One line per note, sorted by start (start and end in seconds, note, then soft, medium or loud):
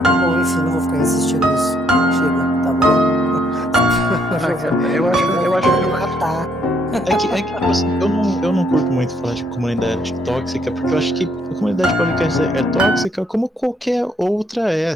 0.00 1.83 F1 medium
0.00 0.10 F#4 medium
0.00 0.10 G#5 medium
0.00 0.10 D#6 medium
0.00 0.10 F#6 loud
0.05 1.87 F2 medium
0.05 1.40 F5 medium
0.05 1.40 C6 medium
0.05 1.44 F6 loud
0.99 1.87 D#3 medium
0.99 1.87 A3 medium
0.99 1.88 F4 medium
1.42 1.87 D#5 medium
1.42 1.90 D#6 loud
1.89 3.73 F1 medium
1.89 3.73 F2 medium
1.89 2.80 F5 medium
1.89 2.80 C6 medium
1.89 2.83 F6 loud
2.82 3.73 D#3 medium
2.82 3.73 A3 medium
2.82 3.73 F4 medium
2.82 3.72 D#5 medium
2.82 3.72 C6 medium
2.82 3.76 D#6 loud
3.74 5.60 A#1 medium
3.74 5.60 A#2 medium
3.74 5.12 F5 medium
3.74 5.12 C#6 medium
3.74 5.15 F6 loud
4.71 5.61 C#3 medium
4.71 5.61 A#3 medium
4.71 5.61 F4 medium
5.14 5.60 C#5 medium
5.14 5.63 C#6 loud
5.63 7.61 D#1 medium
5.63 7.61 D#2 medium
5.63 7.08 C5 medium
5.63 7.08 F#5 medium
5.63 7.12 C6 loud
6.63 7.61 D#3 medium
6.63 7.61 C4 medium
6.63 7.61 F#4 medium
7.11 7.60 G#4 medium
7.11 7.63 G#5 loud
7.61 9.72 F1 medium
7.61 9.70 F2 medium
7.61 11.30 A4 medium
7.61 11.30 F5 medium
7.61 11.33 A5 medium
8.71 9.72 C3 soft
8.71 9.73 C4 medium
8.71 9.73 F4 medium
9.78 11.82 F1 medium
9.78 11.82 F2 medium
10.83 11.82 C3 soft
10.83 11.82 C4 soft
10.83 11.83 F4 medium
11.84 13.05 A#1 medium
11.84 12.78 F5 medium
11.84 12.81 F6 loud
12.10 12.49 F2 medium
12.34 12.73 C#3 medium
12.60 12.97 A#3 medium
12.80 13.05 F4 medium
12.80 13.05 F#5 medium
12.80 13.05 F#6 loud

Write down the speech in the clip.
Bom, enfim, não vou ficar insistindo nisso. Chega, tá bom. Ah, eu acho, eu acho, eu matar. É que, é que tipo assim, eu não, eu não curto muito falar de comunidade tóxica, porque eu acho que a comunidade podcast é, é tóxica como qualquer outra é,